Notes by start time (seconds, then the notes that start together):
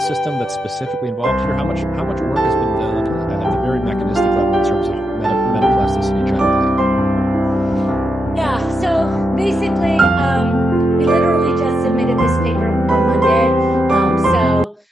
Already playing: D3 D4 G4 B4 G5
0.03 B4
0.45 D5
0.86 B4
1.24 C2 C5 C6
1.44 G2
1.63 E3
1.82 E4
2.01 G4
2.20 E4
2.36 G4 A4 A5
2.56 E4
2.74 G4
2.91 E4
3.10 E3
3.27 G2
3.44 B1 G4 G5
3.65 B2
3.83 G3
3.99 D4
4.16 F4 G4 F5
4.36 D4
4.53 G4 G5
4.73 D4
4.90 G4
5.08 D4
5.24 G3 A4 A5
5.44 B2
5.62 C2 G4 G5
5.82 G2
6.02 G3
6.21 C4
6.39 E4 D5 D6
6.60 C4
6.78 G3 C5 C6
6.98 G2
7.17 C4
7.34 E4
7.53 G3
7.71 G2
7.88 C2
8.06 G3
8.26 G2
8.43 C4
8.61 E4
8.80 C4
8.97 G3
9.15 G2
9.32 C4
9.50 E4
9.66 G3
9.83 G2
9.99 F2 F5 F6
10.19 C3
10.36 A3
10.54 C4
10.72 F4
10.90 A4
11.07 C5 D5 D6
11.28 A4
11.46 F4
11.65 C4
11.83 A3
12.02 C3
12.18 E2 C5 C6
12.38 E3
12.55 G3
12.72 C4
12.89 G4 B4 B5
13.08 C4
13.22 G4 C5 C6
13.41 C4
13.56 G4
13.74 C4
13.90 G3 D5 D6
14.08 E3
14.24 F2 C5 C6
14.42 C3
14.60 A3